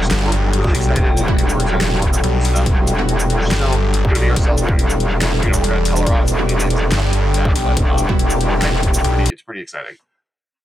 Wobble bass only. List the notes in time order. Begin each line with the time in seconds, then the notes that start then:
0.64 G1
0.96 E1
1.81 E1
2.66 E1
4.05 G1
4.36 E1
5.22 E1
6.07 E1
7.45 G1
7.77 E1
8.62 E1